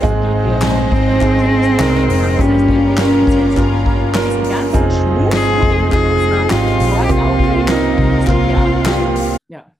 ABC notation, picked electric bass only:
X:1
M:4/4
L:1/16
Q:1/4=102
K:Fm
V:1 name="Picked electric bass" clef=bass
A,,,3 B,,,3 A,,,2 A,,,4 C,,2 F,,,2 | G,,,6 G,,,2 G,,,8 | F,,,3 G,,,3 F,,,2 F,,,4 A,,,2 B,,,2 | C,,6 C,,2 C,,8 |]